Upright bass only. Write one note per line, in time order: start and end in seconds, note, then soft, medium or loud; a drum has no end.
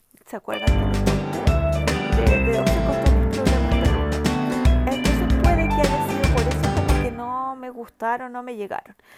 0.68 1.14 G1 medium
1.33 muted upright bass stroke medium
1.47 1.93 D2 medium
2.27 2.45 C2 loud
2.54 muted upright bass stroke medium
2.68 2.89 A1 medium
2.94 muted upright bass stroke medium
3.07 3.28 B1 medium
3.47 3.68 C2 medium
3.86 4.32 D2 medium
4.51 muted upright bass stroke medium
4.66 4.87 B1 medium
4.91 muted upright bass stroke medium
5.06 5.27 A1 medium
5.45 5.90 G1 medium
6.10 muted upright bass stroke medium
6.24 6.69 D2 medium
6.89 7.02 G1 medium